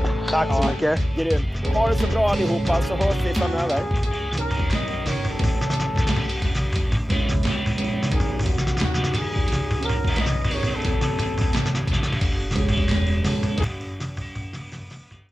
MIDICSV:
0, 0, Header, 1, 6, 480
1, 0, Start_track
1, 0, Tempo, 681818
1, 1878, Time_signature, 4, 2, 24, 8
1, 9604, End_track
2, 0, Start_track
2, 0, Title_t, "Flugelhorn"
2, 0, Program_c, 0, 56
2, 0, Note_on_c, 0, 69, 93
2, 845, Note_off_c, 0, 69, 0
2, 1894, Note_on_c, 0, 68, 83
2, 2129, Note_on_c, 0, 66, 73
2, 2140, Note_off_c, 0, 68, 0
2, 2364, Note_off_c, 0, 66, 0
2, 2370, Note_on_c, 0, 66, 89
2, 2611, Note_on_c, 0, 68, 83
2, 2621, Note_off_c, 0, 66, 0
2, 2845, Note_off_c, 0, 68, 0
2, 2851, Note_on_c, 0, 68, 98
2, 3068, Note_off_c, 0, 68, 0
2, 3091, Note_on_c, 0, 70, 92
2, 3308, Note_off_c, 0, 70, 0
2, 3339, Note_on_c, 0, 75, 95
2, 3578, Note_on_c, 0, 73, 92
2, 3588, Note_off_c, 0, 75, 0
2, 3725, Note_off_c, 0, 73, 0
2, 3730, Note_on_c, 0, 69, 89
2, 4655, Note_off_c, 0, 69, 0
2, 5734, Note_on_c, 0, 68, 82
2, 5938, Note_on_c, 0, 65, 58
2, 5949, Note_off_c, 0, 68, 0
2, 5974, Note_on_c, 0, 66, 72
2, 5985, Note_off_c, 0, 65, 0
2, 6206, Note_off_c, 0, 66, 0
2, 6221, Note_on_c, 0, 66, 86
2, 6453, Note_on_c, 0, 68, 93
2, 6464, Note_off_c, 0, 66, 0
2, 6935, Note_on_c, 0, 70, 88
2, 6946, Note_off_c, 0, 68, 0
2, 7167, Note_off_c, 0, 70, 0
2, 7176, Note_on_c, 0, 75, 94
2, 7413, Note_on_c, 0, 73, 95
2, 7424, Note_off_c, 0, 75, 0
2, 7571, Note_on_c, 0, 69, 94
2, 7582, Note_off_c, 0, 73, 0
2, 8523, Note_off_c, 0, 69, 0
2, 9570, Note_on_c, 0, 68, 101
2, 9604, Note_off_c, 0, 68, 0
2, 9604, End_track
3, 0, Start_track
3, 0, Title_t, "Clean electric guitar"
3, 0, Program_c, 1, 27
3, 5718, Note_on_c, 1, 63, 71
3, 5924, Note_off_c, 1, 63, 0
3, 5924, Note_on_c, 1, 61, 46
3, 5964, Note_off_c, 1, 61, 0
3, 5964, Note_on_c, 1, 63, 61
3, 6195, Note_off_c, 1, 63, 0
3, 6204, Note_on_c, 1, 63, 67
3, 6424, Note_off_c, 1, 63, 0
3, 6444, Note_on_c, 1, 63, 74
3, 6921, Note_off_c, 1, 63, 0
3, 6921, Note_on_c, 1, 66, 75
3, 7160, Note_off_c, 1, 66, 0
3, 7161, Note_on_c, 1, 71, 92
3, 7400, Note_off_c, 1, 71, 0
3, 7400, Note_on_c, 1, 70, 82
3, 7559, Note_off_c, 1, 70, 0
3, 7559, Note_on_c, 1, 64, 69
3, 8517, Note_off_c, 1, 64, 0
3, 9559, Note_on_c, 1, 63, 85
3, 9604, Note_off_c, 1, 63, 0
3, 9604, End_track
4, 0, Start_track
4, 0, Title_t, "Grand piano"
4, 0, Program_c, 2, 0
4, 0, Note_on_c, 2, 57, 76
4, 0, Note_on_c, 2, 59, 65
4, 0, Note_on_c, 2, 61, 65
4, 0, Note_on_c, 2, 69, 81
4, 791, Note_off_c, 2, 57, 0
4, 796, Note_off_c, 2, 59, 0
4, 800, Note_off_c, 2, 61, 0
4, 804, Note_off_c, 2, 69, 0
4, 1147, Note_on_c, 2, 68, 83
4, 1156, Note_on_c, 2, 59, 85
4, 1164, Note_on_c, 2, 61, 81
4, 1175, Note_on_c, 2, 69, 95
4, 1581, Note_off_c, 2, 68, 0
4, 1585, Note_off_c, 2, 59, 0
4, 1590, Note_off_c, 2, 61, 0
4, 1595, Note_off_c, 2, 69, 0
4, 1628, Note_on_c, 2, 56, 80
4, 1637, Note_on_c, 2, 59, 74
4, 1647, Note_on_c, 2, 61, 76
4, 1656, Note_on_c, 2, 69, 91
4, 1847, Note_off_c, 2, 56, 0
4, 1852, Note_off_c, 2, 59, 0
4, 1857, Note_off_c, 2, 61, 0
4, 1861, Note_off_c, 2, 69, 0
4, 1867, Note_on_c, 2, 51, 77
4, 1878, Note_on_c, 2, 59, 70
4, 1886, Note_on_c, 2, 61, 65
4, 1895, Note_on_c, 2, 70, 84
4, 2712, Note_off_c, 2, 51, 0
4, 2717, Note_off_c, 2, 59, 0
4, 2721, Note_off_c, 2, 61, 0
4, 2726, Note_off_c, 2, 70, 0
4, 3063, Note_on_c, 2, 51, 74
4, 3072, Note_on_c, 2, 59, 64
4, 3081, Note_on_c, 2, 61, 67
4, 3090, Note_on_c, 2, 70, 82
4, 3499, Note_off_c, 2, 51, 0
4, 3504, Note_off_c, 2, 59, 0
4, 3508, Note_off_c, 2, 61, 0
4, 3513, Note_off_c, 2, 70, 0
4, 3544, Note_on_c, 2, 51, 66
4, 3554, Note_on_c, 2, 59, 63
4, 3563, Note_on_c, 2, 61, 61
4, 3571, Note_on_c, 2, 70, 71
4, 3765, Note_off_c, 2, 51, 0
4, 3770, Note_off_c, 2, 59, 0
4, 3775, Note_off_c, 2, 61, 0
4, 3779, Note_off_c, 2, 70, 0
4, 3785, Note_on_c, 2, 57, 78
4, 3794, Note_on_c, 2, 59, 68
4, 3802, Note_on_c, 2, 61, 67
4, 3811, Note_on_c, 2, 69, 84
4, 4631, Note_off_c, 2, 57, 0
4, 4635, Note_off_c, 2, 59, 0
4, 4639, Note_off_c, 2, 61, 0
4, 4644, Note_off_c, 2, 69, 0
4, 4987, Note_on_c, 2, 56, 87
4, 4995, Note_on_c, 2, 59, 83
4, 5005, Note_on_c, 2, 61, 82
4, 5013, Note_on_c, 2, 64, 97
4, 5421, Note_off_c, 2, 56, 0
4, 5425, Note_off_c, 2, 59, 0
4, 5430, Note_off_c, 2, 61, 0
4, 5434, Note_off_c, 2, 64, 0
4, 5466, Note_on_c, 2, 56, 82
4, 5477, Note_on_c, 2, 59, 71
4, 5486, Note_on_c, 2, 61, 74
4, 5494, Note_on_c, 2, 64, 87
4, 5687, Note_off_c, 2, 56, 0
4, 5692, Note_off_c, 2, 59, 0
4, 5696, Note_off_c, 2, 61, 0
4, 5701, Note_off_c, 2, 64, 0
4, 5706, Note_on_c, 2, 51, 75
4, 5714, Note_on_c, 2, 59, 66
4, 5723, Note_on_c, 2, 61, 67
4, 5732, Note_on_c, 2, 70, 77
4, 6551, Note_off_c, 2, 51, 0
4, 6555, Note_off_c, 2, 59, 0
4, 6560, Note_off_c, 2, 61, 0
4, 6564, Note_off_c, 2, 70, 0
4, 6904, Note_on_c, 2, 49, 56
4, 6913, Note_on_c, 2, 59, 68
4, 6924, Note_on_c, 2, 61, 71
4, 6933, Note_on_c, 2, 70, 87
4, 6950, Note_on_c, 2, 51, 72
4, 6971, Note_off_c, 2, 49, 0
4, 7344, Note_off_c, 2, 59, 0
4, 7349, Note_off_c, 2, 61, 0
4, 7354, Note_off_c, 2, 70, 0
4, 7363, Note_off_c, 2, 51, 0
4, 7383, Note_on_c, 2, 51, 63
4, 7392, Note_on_c, 2, 59, 61
4, 7403, Note_on_c, 2, 61, 57
4, 7412, Note_on_c, 2, 68, 70
4, 7605, Note_off_c, 2, 51, 0
4, 7609, Note_off_c, 2, 59, 0
4, 7615, Note_off_c, 2, 61, 0
4, 7619, Note_off_c, 2, 68, 0
4, 7624, Note_on_c, 2, 57, 76
4, 7633, Note_on_c, 2, 59, 73
4, 7643, Note_on_c, 2, 61, 73
4, 7652, Note_on_c, 2, 69, 86
4, 8470, Note_off_c, 2, 57, 0
4, 8475, Note_off_c, 2, 59, 0
4, 8480, Note_off_c, 2, 61, 0
4, 8484, Note_off_c, 2, 69, 0
4, 8825, Note_on_c, 2, 56, 84
4, 8836, Note_on_c, 2, 59, 80
4, 8844, Note_on_c, 2, 61, 85
4, 8855, Note_on_c, 2, 68, 104
4, 9260, Note_off_c, 2, 56, 0
4, 9266, Note_off_c, 2, 59, 0
4, 9270, Note_off_c, 2, 61, 0
4, 9275, Note_off_c, 2, 68, 0
4, 9308, Note_on_c, 2, 56, 79
4, 9317, Note_on_c, 2, 59, 74
4, 9326, Note_on_c, 2, 61, 71
4, 9333, Note_on_c, 2, 69, 83
4, 9527, Note_off_c, 2, 56, 0
4, 9532, Note_off_c, 2, 59, 0
4, 9536, Note_off_c, 2, 61, 0
4, 9540, Note_off_c, 2, 69, 0
4, 9545, Note_on_c, 2, 51, 75
4, 9554, Note_on_c, 2, 59, 69
4, 9563, Note_on_c, 2, 61, 75
4, 9571, Note_on_c, 2, 70, 83
4, 9604, Note_off_c, 2, 51, 0
4, 9604, Note_off_c, 2, 59, 0
4, 9604, Note_off_c, 2, 61, 0
4, 9604, Note_off_c, 2, 70, 0
4, 9604, End_track
5, 0, Start_track
5, 0, Title_t, "Upright bass"
5, 0, Program_c, 3, 32
5, 0, Note_on_c, 3, 33, 104
5, 414, Note_off_c, 3, 33, 0
5, 438, Note_on_c, 3, 32, 88
5, 894, Note_off_c, 3, 32, 0
5, 920, Note_on_c, 3, 30, 88
5, 1375, Note_off_c, 3, 30, 0
5, 1397, Note_on_c, 3, 28, 88
5, 1625, Note_off_c, 3, 28, 0
5, 1638, Note_on_c, 3, 34, 81
5, 1866, Note_off_c, 3, 34, 0
5, 1879, Note_on_c, 3, 35, 107
5, 2335, Note_off_c, 3, 35, 0
5, 2359, Note_on_c, 3, 39, 91
5, 2815, Note_off_c, 3, 39, 0
5, 2842, Note_on_c, 3, 37, 87
5, 3296, Note_off_c, 3, 37, 0
5, 3324, Note_on_c, 3, 35, 99
5, 3549, Note_off_c, 3, 35, 0
5, 3561, Note_on_c, 3, 32, 84
5, 3788, Note_off_c, 3, 32, 0
5, 3799, Note_on_c, 3, 33, 105
5, 4254, Note_off_c, 3, 33, 0
5, 4279, Note_on_c, 3, 35, 77
5, 4735, Note_off_c, 3, 35, 0
5, 4760, Note_on_c, 3, 33, 99
5, 5215, Note_off_c, 3, 33, 0
5, 5236, Note_on_c, 3, 37, 96
5, 5465, Note_off_c, 3, 37, 0
5, 5480, Note_on_c, 3, 34, 81
5, 5707, Note_off_c, 3, 34, 0
5, 5717, Note_on_c, 3, 35, 108
5, 6174, Note_off_c, 3, 35, 0
5, 6199, Note_on_c, 3, 39, 88
5, 6655, Note_off_c, 3, 39, 0
5, 6677, Note_on_c, 3, 37, 94
5, 7134, Note_off_c, 3, 37, 0
5, 7158, Note_on_c, 3, 35, 95
5, 7386, Note_off_c, 3, 35, 0
5, 7400, Note_on_c, 3, 32, 85
5, 7627, Note_off_c, 3, 32, 0
5, 7637, Note_on_c, 3, 33, 107
5, 8094, Note_off_c, 3, 33, 0
5, 8119, Note_on_c, 3, 32, 96
5, 8574, Note_off_c, 3, 32, 0
5, 8600, Note_on_c, 3, 30, 84
5, 9055, Note_off_c, 3, 30, 0
5, 9078, Note_on_c, 3, 28, 94
5, 9306, Note_off_c, 3, 28, 0
5, 9318, Note_on_c, 3, 34, 79
5, 9546, Note_off_c, 3, 34, 0
5, 9560, Note_on_c, 3, 35, 98
5, 9604, Note_off_c, 3, 35, 0
5, 9604, End_track
6, 0, Start_track
6, 0, Title_t, "Drums"
6, 196, Note_on_c, 9, 42, 64
6, 267, Note_off_c, 9, 42, 0
6, 356, Note_on_c, 9, 36, 91
6, 426, Note_off_c, 9, 36, 0
6, 435, Note_on_c, 9, 42, 90
6, 445, Note_on_c, 9, 38, 107
6, 505, Note_off_c, 9, 42, 0
6, 515, Note_off_c, 9, 38, 0
6, 680, Note_on_c, 9, 36, 81
6, 681, Note_on_c, 9, 42, 71
6, 688, Note_on_c, 9, 38, 33
6, 750, Note_off_c, 9, 36, 0
6, 752, Note_off_c, 9, 42, 0
6, 758, Note_off_c, 9, 38, 0
6, 918, Note_on_c, 9, 42, 85
6, 920, Note_on_c, 9, 36, 77
6, 989, Note_off_c, 9, 42, 0
6, 990, Note_off_c, 9, 36, 0
6, 1160, Note_on_c, 9, 42, 69
6, 1162, Note_on_c, 9, 36, 88
6, 1230, Note_off_c, 9, 42, 0
6, 1233, Note_off_c, 9, 36, 0
6, 1314, Note_on_c, 9, 36, 89
6, 1385, Note_off_c, 9, 36, 0
6, 1395, Note_on_c, 9, 42, 72
6, 1410, Note_on_c, 9, 38, 95
6, 1465, Note_off_c, 9, 42, 0
6, 1481, Note_off_c, 9, 38, 0
6, 1641, Note_on_c, 9, 46, 53
6, 1712, Note_off_c, 9, 46, 0
6, 1877, Note_on_c, 9, 42, 89
6, 1879, Note_on_c, 9, 36, 104
6, 1948, Note_off_c, 9, 42, 0
6, 1949, Note_off_c, 9, 36, 0
6, 2118, Note_on_c, 9, 42, 68
6, 2120, Note_on_c, 9, 36, 80
6, 2189, Note_off_c, 9, 42, 0
6, 2190, Note_off_c, 9, 36, 0
6, 2356, Note_on_c, 9, 42, 89
6, 2366, Note_on_c, 9, 38, 111
6, 2427, Note_off_c, 9, 42, 0
6, 2437, Note_off_c, 9, 38, 0
6, 2602, Note_on_c, 9, 42, 68
6, 2672, Note_off_c, 9, 42, 0
6, 2752, Note_on_c, 9, 36, 94
6, 2823, Note_off_c, 9, 36, 0
6, 2838, Note_on_c, 9, 42, 90
6, 2908, Note_off_c, 9, 42, 0
6, 3080, Note_on_c, 9, 42, 68
6, 3150, Note_off_c, 9, 42, 0
6, 3234, Note_on_c, 9, 36, 85
6, 3305, Note_off_c, 9, 36, 0
6, 3313, Note_on_c, 9, 42, 80
6, 3329, Note_on_c, 9, 38, 97
6, 3384, Note_off_c, 9, 42, 0
6, 3399, Note_off_c, 9, 38, 0
6, 3560, Note_on_c, 9, 46, 50
6, 3631, Note_off_c, 9, 46, 0
6, 3797, Note_on_c, 9, 42, 89
6, 3799, Note_on_c, 9, 36, 106
6, 3867, Note_off_c, 9, 42, 0
6, 3869, Note_off_c, 9, 36, 0
6, 4038, Note_on_c, 9, 42, 66
6, 4108, Note_off_c, 9, 42, 0
6, 4196, Note_on_c, 9, 36, 92
6, 4266, Note_off_c, 9, 36, 0
6, 4276, Note_on_c, 9, 42, 91
6, 4286, Note_on_c, 9, 38, 107
6, 4346, Note_off_c, 9, 42, 0
6, 4356, Note_off_c, 9, 38, 0
6, 4431, Note_on_c, 9, 42, 59
6, 4502, Note_off_c, 9, 42, 0
6, 4520, Note_on_c, 9, 36, 81
6, 4520, Note_on_c, 9, 42, 70
6, 4527, Note_on_c, 9, 38, 33
6, 4590, Note_off_c, 9, 36, 0
6, 4591, Note_off_c, 9, 42, 0
6, 4597, Note_off_c, 9, 38, 0
6, 4756, Note_on_c, 9, 42, 91
6, 4759, Note_on_c, 9, 36, 76
6, 4827, Note_off_c, 9, 42, 0
6, 4830, Note_off_c, 9, 36, 0
6, 4998, Note_on_c, 9, 42, 73
6, 5001, Note_on_c, 9, 36, 79
6, 5069, Note_off_c, 9, 42, 0
6, 5072, Note_off_c, 9, 36, 0
6, 5153, Note_on_c, 9, 36, 86
6, 5223, Note_off_c, 9, 36, 0
6, 5231, Note_on_c, 9, 42, 75
6, 5247, Note_on_c, 9, 38, 103
6, 5302, Note_off_c, 9, 42, 0
6, 5317, Note_off_c, 9, 38, 0
6, 5478, Note_on_c, 9, 42, 74
6, 5548, Note_off_c, 9, 42, 0
6, 5713, Note_on_c, 9, 42, 85
6, 5717, Note_on_c, 9, 36, 107
6, 5784, Note_off_c, 9, 42, 0
6, 5788, Note_off_c, 9, 36, 0
6, 5954, Note_on_c, 9, 42, 62
6, 5958, Note_on_c, 9, 36, 79
6, 6025, Note_off_c, 9, 42, 0
6, 6028, Note_off_c, 9, 36, 0
6, 6194, Note_on_c, 9, 42, 91
6, 6204, Note_on_c, 9, 38, 107
6, 6265, Note_off_c, 9, 42, 0
6, 6275, Note_off_c, 9, 38, 0
6, 6439, Note_on_c, 9, 42, 65
6, 6509, Note_off_c, 9, 42, 0
6, 6590, Note_on_c, 9, 36, 92
6, 6660, Note_off_c, 9, 36, 0
6, 6672, Note_on_c, 9, 42, 87
6, 6743, Note_off_c, 9, 42, 0
6, 6917, Note_on_c, 9, 42, 68
6, 6987, Note_off_c, 9, 42, 0
6, 7072, Note_on_c, 9, 36, 87
6, 7143, Note_off_c, 9, 36, 0
6, 7154, Note_on_c, 9, 42, 75
6, 7169, Note_on_c, 9, 38, 102
6, 7224, Note_off_c, 9, 42, 0
6, 7239, Note_off_c, 9, 38, 0
6, 7400, Note_on_c, 9, 46, 54
6, 7470, Note_off_c, 9, 46, 0
6, 7636, Note_on_c, 9, 42, 91
6, 7638, Note_on_c, 9, 36, 103
6, 7706, Note_off_c, 9, 42, 0
6, 7708, Note_off_c, 9, 36, 0
6, 7880, Note_on_c, 9, 42, 60
6, 7951, Note_off_c, 9, 42, 0
6, 8035, Note_on_c, 9, 36, 91
6, 8106, Note_off_c, 9, 36, 0
6, 8118, Note_on_c, 9, 42, 99
6, 8128, Note_on_c, 9, 38, 104
6, 8189, Note_off_c, 9, 42, 0
6, 8199, Note_off_c, 9, 38, 0
6, 8360, Note_on_c, 9, 36, 79
6, 8362, Note_on_c, 9, 42, 68
6, 8368, Note_on_c, 9, 38, 30
6, 8430, Note_off_c, 9, 36, 0
6, 8432, Note_off_c, 9, 42, 0
6, 8438, Note_off_c, 9, 38, 0
6, 8598, Note_on_c, 9, 42, 81
6, 8599, Note_on_c, 9, 36, 81
6, 8668, Note_off_c, 9, 42, 0
6, 8670, Note_off_c, 9, 36, 0
6, 8840, Note_on_c, 9, 42, 69
6, 8842, Note_on_c, 9, 36, 87
6, 8910, Note_off_c, 9, 42, 0
6, 8912, Note_off_c, 9, 36, 0
6, 8994, Note_on_c, 9, 36, 84
6, 9064, Note_off_c, 9, 36, 0
6, 9075, Note_on_c, 9, 42, 77
6, 9091, Note_on_c, 9, 38, 98
6, 9146, Note_off_c, 9, 42, 0
6, 9161, Note_off_c, 9, 38, 0
6, 9324, Note_on_c, 9, 46, 50
6, 9394, Note_off_c, 9, 46, 0
6, 9558, Note_on_c, 9, 42, 91
6, 9560, Note_on_c, 9, 36, 105
6, 9604, Note_off_c, 9, 36, 0
6, 9604, Note_off_c, 9, 42, 0
6, 9604, End_track
0, 0, End_of_file